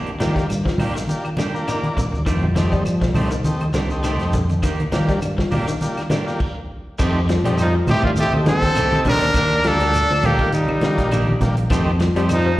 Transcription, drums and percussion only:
0.06 closed hi-hat soft
0.20 snare medium
0.20 closed hi-hat medium
0.20 high conga medium
0.20 shekere medium
0.36 kick medium
0.36 snare soft
0.36 closed hi-hat soft
0.36 shekere soft
0.49 closed hi-hat medium
0.49 claves medium
0.49 shekere medium
0.65 kick medium
0.65 snare medium
0.65 high conga medium
0.78 open hi-hat medium
0.78 high conga medium
0.78 low conga medium
0.78 claves medium
0.78 shekere soft
0.97 snare soft
0.97 shekere medium
1.07 closed hi-hat medium
1.07 high conga medium
1.07 shekere medium
1.25 closed hi-hat soft
1.25 claves medium
1.37 snare medium
1.37 closed hi-hat soft
1.37 high conga loud
1.37 shekere medium
1.55 shekere soft
1.67 closed hi-hat medium
1.67 claves medium
1.67 shekere medium
1.83 closed hi-hat soft
1.83 high conga medium
1.97 kick medium
1.97 closed hi-hat soft
1.97 low conga medium
1.97 shekere medium
2.14 high conga medium
2.14 shekere soft
2.26 kick medium
2.26 closed hi-hat medium
2.26 claves medium
2.26 shekere medium
2.42 high conga medium
2.42 low conga medium
2.56 snare medium
2.56 closed hi-hat soft
2.56 high conga medium
2.56 shekere medium
2.72 kick medium
2.72 shekere soft
2.85 closed hi-hat medium
2.85 claves medium
2.85 shekere medium
3.01 kick medium
3.01 snare medium
3.01 closed hi-hat soft
3.14 open hi-hat medium
3.14 high conga medium
3.14 low conga medium
3.14 claves medium
3.14 shekere soft
3.31 closed hi-hat soft
3.31 shekere medium
3.44 closed hi-hat medium
3.44 high conga medium
3.44 shekere medium
3.60 closed hi-hat soft
3.60 claves medium
3.74 snare medium
3.74 closed hi-hat soft
3.74 high conga medium
3.74 shekere medium
3.90 shekere soft
4.03 snare soft
4.03 closed hi-hat medium
4.03 claves medium
4.03 shekere medium
4.19 snare soft
4.19 closed hi-hat soft
4.33 kick medium
4.33 closed hi-hat medium
4.33 low conga medium
4.33 shekere medium
4.49 closed hi-hat soft
4.49 high conga medium
4.49 shekere soft
4.63 kick medium
4.63 closed hi-hat medium
4.63 claves medium
4.63 shekere medium
4.79 closed hi-hat soft
4.79 high conga medium
4.92 snare medium
4.92 closed hi-hat medium
4.92 high conga medium
4.92 shekere medium
5.09 kick medium
5.09 snare soft
5.09 closed hi-hat soft
5.09 shekere soft
5.22 closed hi-hat medium
5.22 claves medium
5.22 shekere medium
5.38 kick medium
5.38 snare medium
5.38 high conga medium
5.51 open hi-hat medium
5.51 high conga medium
5.51 low conga medium
5.51 claves medium
5.51 shekere soft
5.68 shekere medium
5.81 snare soft
5.81 closed hi-hat medium
5.81 high conga medium
5.81 shekere medium
5.97 snare soft
5.97 closed hi-hat soft
5.97 claves medium
6.10 snare medium
6.10 closed hi-hat medium
6.10 high conga loud
6.10 shekere medium
6.27 snare soft
6.27 shekere soft
6.40 kick medium
6.40 crash medium
6.99 kick medium
6.99 crash medium
6.99 claves medium
6.99 shekere medium
7.29 snare medium
7.29 closed hi-hat soft
7.29 shekere soft
7.44 snare soft
7.44 closed hi-hat medium
7.44 low conga medium
7.58 snare soft
7.58 closed hi-hat medium
7.58 claves medium
7.58 shekere medium
7.87 closed hi-hat soft
7.87 high conga medium
7.87 low conga medium
7.87 claves medium
7.87 shekere soft
8.03 kick medium
8.17 closed hi-hat medium
8.17 high conga medium
8.17 shekere medium
8.33 high conga medium
8.33 claves medium
8.46 snare medium
8.46 closed hi-hat soft
8.46 high conga loud
8.46 shekere soft
8.62 kick medium
8.62 closed hi-hat soft
8.75 closed hi-hat medium
8.75 claves medium
8.75 shekere medium
8.92 snare soft
8.92 high conga medium
9.05 kick medium
9.05 closed hi-hat medium
9.05 low conga medium
9.05 shekere soft
9.21 closed hi-hat soft
9.34 kick medium
9.34 closed hi-hat medium
9.34 claves medium
9.34 shekere loud
9.64 snare medium
9.64 closed hi-hat medium
9.64 shekere soft
9.80 closed hi-hat medium
9.93 closed hi-hat medium
9.93 claves medium
9.93 shekere medium
10.23 closed hi-hat medium
10.23 high conga medium
10.23 low conga medium
10.23 claves medium
10.23 shekere soft
10.39 kick medium
10.52 closed hi-hat medium
10.52 shekere medium
10.68 high conga medium
10.68 claves medium
10.81 snare medium
10.81 closed hi-hat medium
10.81 high conga medium
10.81 shekere soft
10.98 kick medium
10.98 snare soft
10.98 closed hi-hat medium
11.11 closed hi-hat medium
11.11 claves medium
11.11 shekere medium
11.27 high conga medium
11.41 kick medium
11.41 snare soft
11.41 closed hi-hat medium
11.41 low conga medium
11.41 shekere soft
11.57 closed hi-hat soft
11.70 kick medium
11.70 closed hi-hat medium
11.70 claves medium
11.70 shekere medium
12.00 snare medium
12.00 closed hi-hat medium
12.00 shekere soft
12.16 snare soft
12.16 closed hi-hat soft
12.29 closed hi-hat medium
12.29 claves medium
12.29 shekere medium

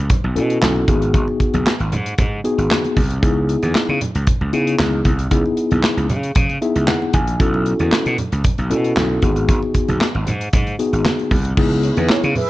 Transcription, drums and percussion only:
0.10 kick loud
0.10 closed hi-hat medium
0.10 low conga medium
0.36 closed hi-hat medium
0.50 closed hi-hat soft
0.62 snare loud
0.62 clap medium
0.62 muted conga soft
0.62 high conga medium
0.76 muted conga soft
0.88 kick loud
0.88 closed hi-hat medium
0.88 high conga medium
1.02 closed hi-hat medium
1.14 kick loud
1.14 closed hi-hat medium
1.14 muted conga soft
1.28 muted conga soft
1.40 kick medium
1.40 closed hi-hat medium
1.54 closed hi-hat soft
1.54 high conga medium
1.67 snare medium
1.67 clap medium
1.67 muted conga soft
1.80 closed hi-hat soft
1.92 closed hi-hat medium
1.92 low conga medium
2.06 closed hi-hat medium
2.18 kick loud
2.18 closed hi-hat medium
2.18 muted conga soft
2.18 low conga medium
2.45 closed hi-hat medium
2.59 closed hi-hat soft
2.70 snare loud
2.70 clap medium
2.70 muted conga soft
2.70 high conga medium
2.84 closed hi-hat soft
2.84 muted conga soft
2.97 kick loud
2.97 open hi-hat medium
2.97 high conga medium
3.11 closed hi-hat medium
3.23 kick loud
3.23 closed hi-hat medium
3.23 muted conga soft
3.49 closed hi-hat medium
3.62 closed hi-hat soft
3.62 high conga medium
3.75 snare medium
3.75 clap medium
3.75 muted conga soft
3.89 muted conga soft
4.01 closed hi-hat medium
4.01 low conga medium
4.15 closed hi-hat medium
4.27 kick loud
4.27 closed hi-hat medium
4.27 low conga medium
4.41 muted conga soft
4.53 closed hi-hat medium
4.67 closed hi-hat medium
4.79 snare loud
4.79 clap medium
4.79 high conga medium
4.93 muted conga soft
5.05 kick medium
5.05 closed hi-hat medium
5.05 high conga medium
5.19 closed hi-hat medium
5.31 kick loud
5.31 closed hi-hat medium
5.31 muted conga soft
5.46 muted conga soft
5.57 closed hi-hat medium
5.71 closed hi-hat soft
5.71 high conga medium
5.83 snare loud
5.83 clap medium
5.83 muted conga soft
5.98 closed hi-hat soft
5.98 muted conga soft
6.09 closed hi-hat medium
6.09 low conga medium
6.23 closed hi-hat soft
6.35 kick loud
6.35 closed hi-hat medium
6.35 low conga medium
6.49 closed hi-hat soft
6.49 muted conga soft
6.62 closed hi-hat medium
6.76 closed hi-hat soft
6.88 snare loud
6.88 clap medium
6.88 muted conga soft
6.88 high conga medium
7.02 muted conga soft
7.13 kick loud
7.13 closed hi-hat medium
7.13 high conga medium
7.27 closed hi-hat medium
7.40 kick loud
7.40 closed hi-hat medium
7.54 muted conga soft
7.66 closed hi-hat medium
7.79 closed hi-hat soft
7.79 high conga medium
7.92 snare medium
7.92 clap medium
8.06 closed hi-hat soft
8.18 closed hi-hat medium
8.18 low conga medium
8.32 closed hi-hat medium
8.44 kick loud
8.44 closed hi-hat medium
8.44 low conga medium
8.58 closed hi-hat soft
8.58 muted conga soft
8.71 closed hi-hat medium
8.84 closed hi-hat soft
8.97 snare loud
8.97 clap medium
8.97 high conga medium
9.22 kick medium
9.22 closed hi-hat medium
9.22 high conga medium
9.36 closed hi-hat medium
9.48 kick loud
9.48 closed hi-hat medium
9.48 muted conga soft
9.63 muted conga soft
9.74 kick medium
9.74 closed hi-hat medium
9.88 closed hi-hat soft
9.88 high conga medium
10.01 snare medium
10.01 clap medium
10.01 muted conga soft
10.15 muted conga soft
10.27 closed hi-hat medium
10.27 low conga medium
10.41 closed hi-hat medium
10.53 kick loud
10.53 closed hi-hat medium
10.53 muted conga soft
10.53 low conga medium
10.67 closed hi-hat soft
10.67 muted conga soft
10.79 closed hi-hat medium
10.93 closed hi-hat medium
11.04 snare loud
11.04 clap medium
11.04 muted conga soft
11.04 high conga medium
11.19 closed hi-hat soft
11.31 kick medium
11.31 open hi-hat medium
11.31 high conga medium
11.45 closed hi-hat medium
11.57 kick loud
11.57 crash loud
11.57 muted conga soft
11.71 closed hi-hat soft
11.71 muted conga soft
11.83 closed hi-hat medium
11.97 closed hi-hat soft
11.97 high conga medium
12.09 snare loud
12.09 clap medium
12.09 muted conga soft
12.23 closed hi-hat soft
12.23 muted conga soft
12.35 open hi-hat medium
12.35 low conga medium

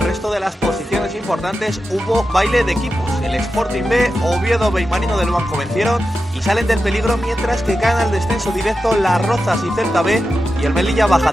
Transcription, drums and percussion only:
0.00 low bongo loud
0.00 high conga medium
0.00 high timbale loud
0.00 claves loud
0.00 maracas loud
0.62 low bongo loud
0.62 high conga loud
0.62 high timbale loud
0.62 claves loud
0.62 maracas medium
0.92 low bongo loud
0.92 high conga loud
0.92 high timbale loud
0.92 claves loud
0.92 maracas medium
1.23 high conga soft
1.23 high timbale medium
1.23 maracas medium
1.38 high conga soft
1.38 maracas soft
1.53 high conga medium
1.53 high timbale medium
1.53 claves medium
1.53 maracas medium
1.68 high conga medium
1.68 high timbale medium
1.68 maracas soft
1.83 high conga soft
1.83 maracas medium
1.99 high conga soft
1.99 high timbale medium
1.99 claves medium
1.99 maracas soft
2.14 high conga medium
2.14 high timbale medium
2.14 maracas medium
2.31 maracas soft
2.45 high conga soft
2.45 high timbale medium
2.45 claves medium
2.45 maracas medium
2.60 high conga soft
2.60 high timbale medium
2.60 maracas soft
2.76 high conga loud
2.76 maracas medium
2.91 high conga soft
2.91 low conga medium
2.91 high timbale medium
2.91 claves medium
2.91 maracas soft
3.07 high conga soft
3.07 low conga medium
3.07 high timbale medium
3.07 maracas medium
3.23 high conga soft
3.23 maracas soft
3.38 high conga medium
3.38 high timbale loud
3.38 claves medium
3.38 maracas medium
3.54 high conga medium
3.54 high timbale medium
3.54 maracas soft
3.69 high conga soft
3.69 high timbale medium
3.69 maracas medium
3.85 high conga soft
3.85 maracas soft
4.00 high conga loud
4.00 high timbale medium
4.00 claves medium
4.00 maracas medium
4.15 high conga loud
4.15 high timbale medium
4.15 maracas soft
4.31 high conga soft
4.31 maracas medium
4.46 high conga soft
4.46 high timbale medium
4.46 claves medium
4.46 maracas soft
4.61 high conga medium
4.61 high timbale medium
4.61 low timbale medium
4.61 maracas medium
4.77 high conga medium
4.77 maracas soft
4.92 high conga soft
4.92 high timbale medium
4.92 claves medium
4.92 maracas medium
5.07 high conga soft
5.07 high timbale medium
5.07 maracas soft
5.22 high conga loud
5.22 maracas medium
5.38 high conga soft
5.38 low conga medium
5.38 high timbale medium
5.38 claves medium
5.38 maracas soft
5.54 high conga soft
5.54 low conga medium
5.54 high timbale medium
5.54 maracas medium
5.68 high conga soft
5.68 maracas soft
5.84 high conga medium
5.84 high timbale loud
5.84 claves medium
5.84 maracas medium
5.99 high conga medium
5.99 high timbale medium
5.99 maracas soft
6.15 high bongo medium
6.15 high conga soft
6.15 high timbale medium
6.15 maracas medium
6.30 high conga soft
6.30 maracas soft
6.46 high bongo medium
6.46 high conga loud
6.46 high timbale medium
6.46 claves medium
6.46 maracas medium
6.61 high conga loud
6.61 high timbale medium
6.61 maracas soft
6.76 high bongo medium
6.76 high conga soft
6.76 maracas medium
6.92 high conga soft
6.92 high timbale medium
6.92 claves medium
6.92 maracas soft
7.06 high bongo medium
7.06 low bongo medium
7.06 high conga medium
7.06 high timbale medium
7.06 low timbale medium
7.06 maracas medium
7.23 maracas soft
7.38 high bongo medium
7.38 high conga soft
7.38 high timbale medium
7.38 claves medium
7.38 maracas medium
7.52 high bongo soft
7.52 high conga soft
7.52 high timbale medium
7.52 maracas soft
7.68 high bongo medium
7.68 high conga loud
7.68 maracas medium
7.83 high bongo soft
7.83 high conga soft
7.83 low conga medium
7.83 high timbale medium
7.83 claves medium
7.83 maracas soft
7.99 high bongo medium
7.99 high conga soft
7.99 high timbale medium
7.99 maracas medium
8.14 high conga soft
8.14 maracas soft
8.30 high bongo medium
8.30 low bongo medium
8.30 high conga medium
8.30 high timbale medium
8.30 claves medium
8.30 maracas medium
8.45 high bongo soft
8.45 high conga medium
8.45 high timbale medium
8.45 maracas soft
8.61 high bongo medium
8.61 high conga soft
8.61 high timbale medium
8.61 maracas medium
8.76 high conga soft
8.76 maracas soft
8.91 high bongo medium
8.91 high conga loud
8.91 high timbale loud
8.91 claves medium
8.91 maracas medium
9.07 high conga loud
9.07 high timbale medium
9.07 maracas soft
9.22 high bongo medium
9.22 high conga soft
9.22 maracas medium
9.37 high conga soft
9.37 high timbale medium
9.37 claves medium
9.37 maracas soft
9.53 high bongo medium
9.53 low bongo medium
9.53 high conga medium
9.53 high timbale medium
9.53 low timbale medium
9.53 maracas medium
9.69 high conga medium
9.69 maracas soft
9.84 high bongo medium
9.84 high conga soft
9.84 high timbale medium
9.84 claves medium
9.84 maracas medium
9.95 high timbale medium
10.00 high bongo soft
10.00 high conga soft
10.00 maracas soft
10.04 low timbale loud
10.14 high bongo medium
10.14 high conga loud
10.14 high timbale medium
10.14 maracas medium
10.24 low timbale loud
10.30 high bongo soft
10.30 high conga soft
10.30 low conga medium
10.30 claves medium
10.30 maracas soft
10.36 high timbale medium
10.45 high bongo medium
10.45 high conga soft
10.45 low conga medium
10.45 maracas medium
10.56 high conga soft
10.56 low timbale medium
10.62 maracas soft
10.66 low timbale medium
10.76 high bongo medium
10.76 low bongo medium
10.76 high conga medium
10.76 low timbale loud
10.76 claves medium
10.76 maracas medium
10.86 low timbale loud
10.90 high bongo soft
10.90 high conga medium
10.90 maracas soft
10.96 low timbale medium
11.06 high bongo medium
11.06 high conga soft
11.06 high timbale medium
11.06 maracas medium
11.22 high conga soft
11.22 maracas soft

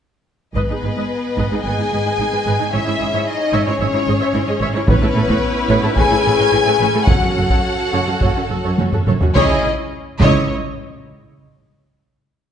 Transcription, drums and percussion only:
0.56 taiko medium
1.38 taiko soft
4.88 taiko medium
5.28 taiko medium
5.97 taiko medium
7.07 taiko medium
7.50 taiko medium
8.21 taiko medium
8.78 taiko high medium
8.92 taiko low-mid medium
9.07 taiko low-mid medium
9.21 taiko low medium
9.35 taiko loud
10.20 taiko medium

